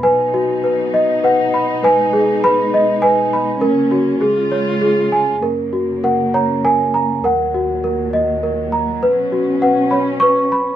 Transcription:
<<
  \new Staff \with { instrumentName = "Celesta" } { \time 3/4 \key fis \major \tempo 4 = 100 << { gis''4. r8 fis''4 | gis''4 b''4 gis''4~ | gis''2 r4 | r4 fis''8 ais''8 gis''4 |
fis''2 r4 | r4 fis''8 b''8 cis'''4 | } \\ { b'8 fis'8 b'8 dis''8 b'8 b''8 | b'8 gis'8 b'8 dis''8 b'8 b''8 | ais'8 fis'8 gis'8 cis''8 gis'8 gis''8 | ais'8 fis'8 ais'8 cis''8 ais'8 ais''8 |
ais'8 fis'8 ais'8 dis''8 ais'8 ais''8 | b'8 fis'8 b'8 cis''8 b'8 b''8 | } >> }
  \new Staff \with { instrumentName = "String section" } { \clef bass \time 3/4 \key fis \major << { dis'2.~ | dis'2. | <cis fis cis'>4 <cis eis'>2 | <fis, ais>2. |
<dis, fis>2. | <b, cis'>2. | } \\ { <b, fis>2. | gis2. | ais4 gis2 | cis2. |
ais,2. | r2. | } >> }
>>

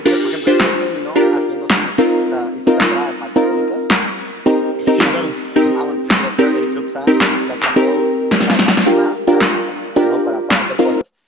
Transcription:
<<
  \new Staff \with { instrumentName = "Synth stab" } { \time 4/4 \key g \minor \tempo 4 = 109 <d' f' g' bes'>8 r16 <d' f' g' c''>8. r8 <d' f' g' bes'>4~ <d' f' g' bes'>16 r16 <c' ees' f' bes'>8~ | <c' ees' f' bes'>8 r16 <c' ees' f' bes'>8. r8 <c' ees' f' bes'>4~ <c' ees' f' bes'>16 r8. | <c' ees' g' bes'>8 r16 <c' ees' g' bes'>8. r8 <c' ees' g' bes'>4~ <c' ees' g' bes'>16 r16 <c' ees' g' bes'>8~ | <c' ees' g' bes'>8 r16 <c' ees' g' bes'>8. r8 <c' ees' g' bes'>4~ <c' ees' g' bes'>16 r8. |
<d' f' g' bes'>8 r16 <d' f' g' bes'>8. r8 <d' f' g' bes'>4~ <d' f' g' bes'>16 r16 <c' ees' f' bes'>8 | }
  \new DrumStaff \with { instrumentName = "Drums" } \drummode { \time 4/4 cymc4 <hc sn>4 r4 <hc sn>4 | r4 <hc sn>4 r4 <hc sn>4 | r4 <hc sn>4 r4 <hc sn>4 | r4 <hc sn>8. hc16 r4 \tuplet 3/2 { sn16 sn16 sn16 sn16 sn16 sn16 } |
r4 <hc sn>4 r4 <hc sn>4 | }
>>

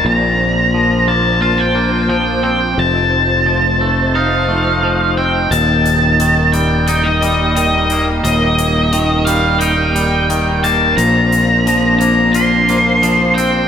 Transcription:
<<
  \new Staff \with { instrumentName = "Lead electric guitar" } { \time 4/4 \key ees \lydian \tempo 4 = 88 bes''4. a''8 a''16 g''8. g''8 g''8 | a''2 f''4. g''8 | a''4. g''8 g''16 ees''8. ees''8. r16 | ees''4. f''8 g''4. a''8 |
bes''4. bes''8 c'''4. g''8 | }
  \new Staff \with { instrumentName = "String section" } { \time 4/4 \key ees \lydian << { <bes d' c''>1 | <a ees' c''>1 | <bes g'>1~ | <bes g'>1 |
<d' c''>1 | } \\ { <c' f'>1~ | <c' f'>1 | r1 | r1 |
<c' f'>1 | } >> }
  \new Staff \with { instrumentName = "Clean electric guitar" } { \clef bass \time 4/4 \key ees \lydian bes,4 f8 bes8 f'8 bes8 f8 c'8 | f,4 f8 a8 ees'8 a8 f8 c'8 | ees,4 ees8 g8 ees'8 g8 ees8 bes8 | ees,4 ees8 g8 ees'8 g8 ees8 bes8 |
bes,4 f8 bes8 f'8 bes8 f8 c'8 | }
  \new Staff \with { instrumentName = "Fingered electric bass" } { \clef bass \time 4/4 \key ees \lydian bes,,1 | f,,1 | ees,,1 | ees,,1 |
bes,,1 | }
  \new DrumStaff \with { instrumentName = "Drums" } \drummode { \time 4/4 r4 r4 r4 r4 | r4 r4 r4 r4 | hh8 hh8 hh8 hh8 hh8 hh8 hh8 hh8 | hh8 hh8 hh8 hh8 hh8 hh8 hh8 hh8 |
hh8 hh8 hh8 hh8 hh8 hh8 hh8 hh8 | }
>>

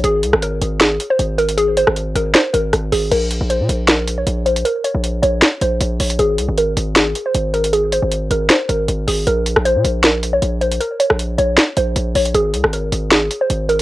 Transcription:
<<
  \new Staff \with { instrumentName = "Synth pluck" } { \time 4/4 \key bes \minor \tempo 4 = 156 aes'4 bes'4 aes'8. c''8. bes'8 | aes'8 c''4 bes'8 c''8 bes'4 aes'8 | bes'4 c''4 bes'8. des''8. c''8 | bes'8 des''4 des''4 c''4 des''8 |
aes'4 bes'4 aes'8. c''8. bes'8 | aes'8 c''4 bes'8 c''8 bes'4 aes'8 | bes'4 c''4 bes'8. des''8. c''8 | bes'8 des''4 des''4 c''4 des''8 |
aes'4 bes'4 aes'8. c''8. bes'8 | }
  \new Staff \with { instrumentName = "808-style bass" } { \clef bass \time 4/4 \key bes \minor aes,,8 c,16 aes,,8. aes,,4 r8 aes,,4~ | aes,,8. aes,,8. aes,,8 r8 aes,,8 aes,,8 aes,,8 | bes,,8. bes,,8 bes,16 bes,,4. bes,,4 | r8. bes,,8. bes,,8 r8 bes,,8 bes,,8 bes,,8 |
aes,,8 c,16 aes,,8. aes,,4 r8 aes,,4~ | aes,,8. aes,,8. aes,,8 r8 aes,,8 aes,,8 aes,,8 | bes,,8. bes,,8 bes,16 bes,,4. bes,,4 | r8. bes,,8. bes,,8 r8 bes,,8 bes,,8 bes,,8 |
aes,,8 c,16 aes,,8. aes,,4 r8 aes,,4 | }
  \new DrumStaff \with { instrumentName = "Drums" } \drummode { \time 4/4 hh8 hh16 ss16 hh8 hh8 <hh sn>8 hh8 hh8 hh16 hh16 | hh8 hh16 ss16 hh8 hh8 <hh sn>8 hh8 <hh ss>8 hho8 | <cymc hh>8 hh8 hh8 hh8 <hh sn>8 hh8 hh8 hh16 hh16 | hh8 hh8 hh8 hh8 <hh sn>8 hh8 hh8 <hh hho>16 hh16 |
hh8 hh8 hh8 hh8 <hh sn>8 hh8 hh8 hh16 hh16 | hh8 hh8 hh8 hh8 <hh sn>8 hh8 hh8 hho8 | hh8 hh16 ss16 hh8 hh8 <hh sn>8 hh8 hh8 hh16 hh16 | hh8 hh16 ss16 hh8 hh8 <hh sn>8 hh8 hh8 <hh hho>16 hh16 |
hh8 hh16 ss16 hh8 hh8 <hh sn>8 hh8 hh8 hh8 | }
>>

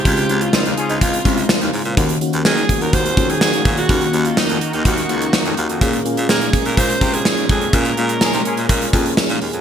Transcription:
<<
  \new Staff \with { instrumentName = "Alto saxophone" } { \time 4/4 \key ees \mixolydian \tempo 4 = 125 g'8. f'16 ees'8. ees'16 f'4. r8 | r4 aes'8. bes'16 c''8. aes'16 aes'8. ges'16~ | ges'8. f'16 ees'8. ees'16 ges'4. r8 | r4 aes'8. bes'16 c''8. aes'8. aes'8 |
bes'2. r4 | }
  \new Staff \with { instrumentName = "Analog synth pad" } { \time 4/4 \key ees \mixolydian << { <des aes f'>1 | <ees bes ges'>1~ | <ees bes ges'>1 | <aes des'>1~ |
<aes des'>1 | } \\ { c''1 | des'1 | ees'1 | r1 |
r1 | } >> }
  \new Staff \with { instrumentName = "FM electric piano" } { \time 4/4 \key ees \mixolydian <aes c' des' f'>8 <aes c' des' f'>4 r4 <aes c' des' f'>4 r8 | <bes des' ees' ges'>8 <bes des' ees' ges'>4 r4 <bes des' ees' ges'>4 r8 | <bes des' ees' ges'>8 <bes des' ees' ges'>4 r4 <bes des' ees' ges'>4 r8 | <bes des' f' aes'>8 <bes des' f' aes'>4 r4 <bes des' f' aes'>4 r8 |
<bes des' f' aes'>8 <bes des' f' aes'>4 r4 <bes des' f' aes'>4 r8 | }
  \new Staff \with { instrumentName = "FM electric piano" } { \clef bass \time 4/4 \key ees \mixolydian des4. r2 r8 | ees4. r2 r8 | ees4. r2 r8 | bes,4. r2 r8 |
bes,4. r2 r8 | }
  \new Staff \with { instrumentName = "Horn section" } { \time 4/4 \key ees \mixolydian r4 <des c' f'>16 r16 <f des' aes'>8 r2 | r1 | r1 | r1 |
r4 <f des' aes'>16 r16 <f des' aes'>8 r2 | }
  \new Staff \with { instrumentName = "Baritone saxophone" } { \clef bass \time 4/4 \key ees \mixolydian des,8 des,8 r16 ees,16 r16 des,16 des,8 c,8 r16 ees,16 aes,16 bes,16 | ees,8 r16 ees,16 ees8 r16 ees,16 ees,8 f,8 r8 bes,8 | ees,8 ees,8 r16 f,16 r16 ees,16 ees,8 des,8 r16 f,16 ees,16 f,16 | bes,8 r16 bes,16 bes8 r16 bes,16 bes,8 c8 r8 f,8 |
bes,8 bes,8 r16 c16 r16 bes,16 bes,8 f,8 r16 bes,16 ees,16 f,16 | }
  \new DrumStaff \with { instrumentName = "Drums" } \drummode { \time 4/4 <hh bd>16 hh16 hh16 hh16 <sn tamb>16 hh16 hh16 hh16 <hh bd>16 hh16 <hh bd>16 hh16 <sn tamb>16 hh16 hho16 hh16 | <hh bd>16 hh16 hh16 hh16 <sn tamb>16 hh16 <hh bd>16 hh16 <hh bd>16 hh16 <hh bd>16 hh16 <sn tamb>16 hh16 <hh bd>16 hh16 | <hh bd>16 hh16 hh16 hh16 <sn tamb>16 hh16 hh16 hh16 <hh bd>16 hh16 hh16 hh16 <sn tamb>16 hh16 hh16 hh16 | <hh bd>16 hh16 hh16 hh16 <sn tamb>16 hh16 <hh bd>16 hh16 <hh bd>16 hh16 <hh bd>16 hh16 <sn tamb>16 hh16 <hh bd>16 hh16 |
<hh bd>16 hh16 hh16 hh16 <sn tamb>16 hh16 hh16 hh16 <hh bd>16 hh16 <hh bd>16 hh16 <sn tamb>16 hh16 hho16 hh16 | }
>>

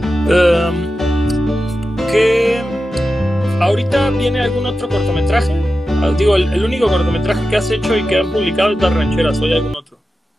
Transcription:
<<
  \new Staff \with { instrumentName = "Steel-string acoustic guitar" } { \time 4/4 \key d \mixolydian \tempo 4 = 123 <d a d' fis' d''>8 <d' fis' d''>8 <a d' fis' d''>4 <d a d' fis' d''>4 <a d' fis' d''>4 | <c e g c' e' c''>8 <g c' e' c''>8 <g c' e' c''>8 <g c' e' c''>8 <c e g c' e' c''>4 <g c' e' c''>8 <g c' e' c''>8 | <g d' g' b'>8 <d' g' b'>8 <g d' g' b'>8 <d' g' b'>8 <g d' g' b'>4 <g d' g' b'>8 <d' g' b'>8 | <d a d' fis' d''>8 <d' fis' d''>8 <a d' fis' d''>4 <d a d' fis' d''>4 <a d' fis' d''>8 <d' fis' d''>8 |
<d a d' fis' d''>8 <d' fis' d''>8 <a d' fis' d''>4 <d a d' fis' d''>4 <a d' fis' d''>8 <d' fis' d''>8 | }
  \new Staff \with { instrumentName = "Picked electric bass" } { \clef bass \time 4/4 \key d \mixolydian d,2 d,8 a,,4. | c,2 c,8 g,4. | g,,2 g,,8 d,4. | d,2 d,8 a,,4. |
d,2 d,8 a,,4. | }
>>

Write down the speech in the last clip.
Um, ¿Qué ahorita viene algún otro cortometraje? Ah, digo, el, único cortometraje que has hecho y que han publicado es Las Rancheras, ¿o hay algún otro?